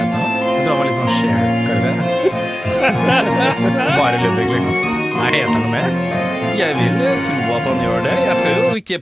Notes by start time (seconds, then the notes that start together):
Already playing: F4 C#5 F5
0.10 A1 A2 C4 C5 A5
0.44 C4 F4 C6
1.04 A#1 A#2 C#4 F4 A#4 A#5
1.37 C#4 F4 F5
1.99 A1 A2 C4 F4 C5
2.18 C#5
2.31 A1 A2 C4 F4 C5 D#5
2.62 A1 A2 C4 F4 C5 F5
2.79 F#5
2.93 A#1 A#2 C#4 F4 A#4 G#5
3.24 A#1 A#2 A#3 C#4 F4 A#4 A#5
3.56 A#1 A#2 C#4 F4 A#4 F5
3.87 F#1 F#2 C#4 F#4 A#4 F#5
4.04 G#5
4.18 F#1 F#2 A#3 C#4 F#4 A#4 A#5
4.49 F#1 F#2 C#4 F#4 A#4 C6
4.53 F#2
4.67 C#6
4.82 D#2 D#4 F#4 A#4 D#6
5.14 D#2 A#3 D#4 F#4 A#4 C6
5.45 D#2 D#4 F#4 A#4 A#5
5.77 F1 F2 C4 F4 A4 C5
5.96 C#5
6.09 F#1 F#2 A3 C4 F4 D#5
6.41 A1 A2 F5
6.59 F#5
6.73 A#1 A#2 C#4 F4 A#4 G#5
7.04 G#1 G#2 A#3 C#4 F4 F#5
7.37 F#1 F#2 F5
7.69 F1 F2 C4 F4 A4 C5
8.02 F#1 F#2 C4 F4
8.34 A#1 A#2
8.67 A1 A2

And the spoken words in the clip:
et etternavn? Jeg tror han var litt sånn shared-karakter, jeg. Bare Ludvig, liksom. Nei, heter han noe mer? Jeg vil eh, tro at han gjør det. Jeg skal jo ikke